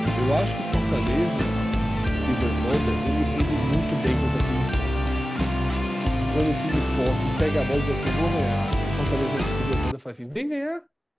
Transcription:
Already playing: string section G3 A3 C4 G4
0.05 picked electric bass A1, distorted electric guitar A2 E3 A3, lead electric guitar F4 F5, snare, ride
0.40 distorted electric guitar A2 E3 A3, ride
0.72 picked electric bass G1, distorted electric guitar A2 E3 A3, lead electric guitar E4 E5, kick, ride
1.06 distorted electric guitar A2 E3 A3, kick, snare, ride
1.39 picked electric bass A1, distorted electric guitar A2 E3 A3, lead electric guitar A4 A5, snare, ride
1.73 picked electric bass G1, distorted electric guitar A2 E3 A3, kick, ride
2.04 picked electric bass D1, distorted electric guitar D2 A2 D3, string section D3 F3 D4, lead electric guitar G4 G5, kick, ride
2.40 picked electric bass D1, distorted electric guitar D2 A2 D3, ride
2.71 picked electric bass D1, distorted electric guitar D2 A2 D3, lead electric guitar F4 F5, snare, ride
3.05 picked electric bass D1, distorted electric guitar D2 A2 D3, ride
3.39 picked electric bass D1, distorted electric guitar D2 A2 D3, lead electric guitar E4 E5, kick, ride
3.72 distorted electric guitar D2 A2 D3, kick, ride
4.04 picked electric bass D1, distorted electric guitar D2 A2 D3, lead electric guitar A4 A5, snare, ride
4.39 picked electric bass C2, distorted electric guitar C3 G3 C4, string section C3 G3, kick, ride
4.69 distorted electric guitar C3 G3, lead electric guitar G4 G5
4.73 picked electric bass C2, distorted electric guitar C4, kick, ride
5.05 distorted electric guitar C3 G3 C4, ride
5.37 picked electric bass C2, distorted electric guitar C3 G3 C4, lead electric guitar F4 F5, ride
5.41 snare
5.70 distorted electric guitar C3 G3 C4, lead electric guitar F4 F5, ride
6.05 picked electric bass A1, distorted electric guitar C3 G3 C4, kick, ride
6.38 distorted electric guitar C3 G3 C4, lead electric guitar E5, kick, ride
6.69 picked electric bass C2, distorted electric guitar C3 G3 C4, lead electric guitar A4 A5
6.73 snare, ride
7.04 picked electric bass A1, distorted electric guitar C3 G3 C4, kick, ride
7.38 picked electric bass G1, distorted electric guitar G2 D3 G3, string section D3 A3 B3 G4, lead electric guitar G4 G5, kick, crash
7.71 picked electric bass G1, distorted electric guitar G2 D3 G3, ride
8.03 distorted electric guitar G2 D3 G3, lead electric guitar F4 F5, ride
8.07 picked electric bass G1, snare
8.39 picked electric bass G1, distorted electric guitar G2 D3 G3, ride
8.68 distorted electric guitar G2 D3 G3, lead electric guitar E4 E5
8.72 picked electric bass G1, kick, ride
9.04 distorted electric guitar G2 D3 G3, kick, snare, ride
9.37 picked electric bass G1, distorted electric guitar G2 D3 G3, lead electric guitar A4 A5, snare, ride
9.72 picked electric bass D2, distorted electric guitar G2 D3 G3, kick, ride

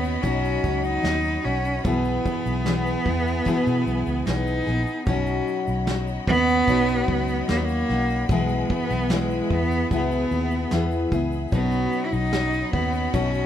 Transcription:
Already playing: fingered electric bass D#2, cello B3, steel-string acoustic guitar C#4 D#4 F#4, string section F#4 C#5 D#5 B5
0.04 shaker
0.22 fingered electric bass B1, steel-string acoustic guitar B2 F#3 C#4 D#4 F#4, cello C#4, kick, shaker
0.45 shaker
0.64 fingered electric bass C#2, kick, shaker
0.83 cello D#4, shaker
1.02 fingered electric bass D#2, steel-string acoustic guitar F#3 C#4 D#4 F#4, snare, shaker
1.24 shaker
1.43 fingered electric bass B1, cello C#4, steel-string acoustic guitar C#4 D#4 F#4
1.65 shaker
1.84 fingered electric bass B1, steel-string acoustic guitar B2 E3 B3 E4 G#4, cello B3, string section G#4 B4 G#5, kick, shaker
2.04 shaker
2.26 kick, shaker
2.46 fingered electric bass B1, shaker
2.64 steel-string acoustic guitar E3 B3 E4 G#4, snare, shaker
2.86 shaker
3.05 fingered electric bass E2, steel-string acoustic guitar B3 E4 G#4, kick
3.27 shaker
3.45 steel-string acoustic guitar B2 E3 B3 E4 G#4, kick, shaker
3.67 fingered electric bass B2, shaker
3.86 fingered electric bass B1, shaker
4.06 fingered electric bass C#2, shaker
4.26 fingered electric bass B1, steel-string acoustic guitar E3 B3 G#4, cello D#4, snare, shaker
4.47 shaker
4.66 fingered electric bass A#1, steel-string acoustic guitar B3 G#4, snare
4.87 shaker
5.06 fingered electric bass B1, steel-string acoustic guitar B2 F#3 C#4 D#4 F#4, cello C#4, string section F#4 C#5 D#5 B5, kick, shaker
5.26 shaker
5.48 shaker
5.67 fingered electric bass B1, shaker
5.87 steel-string acoustic guitar F#3 C#4 D#4 F#4, snare, shaker
6.07 shaker
6.27 fingered electric bass D#2, cello B3, steel-string acoustic guitar C#4 D#4 F#4, kick
6.48 shaker
6.67 fingered electric bass B1, steel-string acoustic guitar B2 F#3 C#4 D#4 F#4, kick, shaker
6.88 shaker
7.08 fingered electric bass C#2, kick
7.28 shaker
7.48 fingered electric bass D#2, steel-string acoustic guitar F#3 C#4 D#4 F#4, cello A#3, snare, shaker
7.57 cello B3
7.64 cello A#3
7.69 shaker
7.89 fingered electric bass B1, steel-string acoustic guitar C#4 D#4 F#4, snare
8.10 shaker
8.29 fingered electric bass B1, steel-string acoustic guitar B2 E3 B3 E4 G#4, cello G#3, string section G#4 B4 E5, kick, shaker
8.49 shaker
8.70 cello B3, kick
8.90 fingered electric bass B1, shaker
9.10 steel-string acoustic guitar E3 B3 E4 G#4, cello G#3, snare, shaker
9.30 shaker
9.50 fingered electric bass E2, cello B3, kick
9.71 shaker
9.91 fingered electric bass C#2, steel-string acoustic guitar B2 B3 E4 G#4, cello B3, kick, shaker
10.11 shaker
10.31 fingered electric bass D#2, shaker
10.51 shaker
10.71 fingered electric bass E2, steel-string acoustic guitar E3 B3 E4 G#4, snare, shaker
10.91 shaker
11.12 fingered electric bass C#2, steel-string acoustic guitar B3 E4 G#4, kick, shaker
11.32 shaker
11.52 fingered electric bass B1, steel-string acoustic guitar B2 F#3 C#4 D#4 F#4, cello B3, string section F#4 C#5 D#5 B5, kick, shaker
11.71 shaker
11.93 shaker
12.06 cello E4
12.13 fingered electric bass B1, cello D#4, shaker
12.33 steel-string acoustic guitar F#3 C#4 D#4 F#4, snare, shaker
12.53 shaker
12.73 fingered electric bass D#2, cello B3, steel-string acoustic guitar C#4 D#4 F#4, kick
12.93 shaker
13.13 fingered electric bass B1, steel-string acoustic guitar B2 F#3 C#4 D#4 F#4, cello C#4, kick, shaker
13.34 shaker

